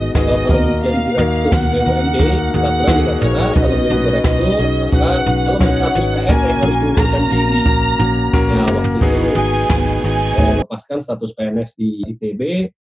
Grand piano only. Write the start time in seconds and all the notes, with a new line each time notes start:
Already playing: G#2 D#3 B3 D#4 F#4 G#4 B4
0.15 B3 D#4 F#4 G#4
0.50 A#2 A#3 D#4 F#4 A#4
1.17 A#3 D#4 F#4 A#4
1.51 A#3 D#4 F#4 A#4
1.85 A#3 D#4 F#4 A#4
2.19 A#3 D#4 F#4 A#4
2.54 A#3 D#4 F#4 G#4
2.87 A#3 D#4 F#4 G#4
3.21 A#3 D#4 F#4 A#4
3.56 C#4 D#4 F#4 B4
3.91 C#4 D#4 F#4 B4
4.25 C#4 D#4 F#4 B4
4.59 C#4 D#4 F#4 G#4
4.93 C#4 D#4 F#4 B4
5.27 C#4 D#4 F#4 B4
5.60 C#4 D#4 F#4 C#5
5.94 C#4 D#4 F#4 B4
6.29 A#2 A#3 C#4 F#4 A#4
6.63 A#3 C#4 F#4 A#4
6.97 A#3 C#4 F#4 A#4
7.31 A#3 C#4 F#4 A#4
7.65 A#3 C#4 F#4 A#4
7.99 A#3 C#4 F#4 A#4
8.33 A#3 C#4 F#4 A#4
8.67 A#3 C#4 F#4 A#4
9.02 B3 D#4 F#4 G#4
9.36 B3 D#4 F#4 G#4
9.70 B3 D#4 F#4 G#4
10.04 B3 D#4 F#4 G#4
10.38 B3 D#4 F#4 G#4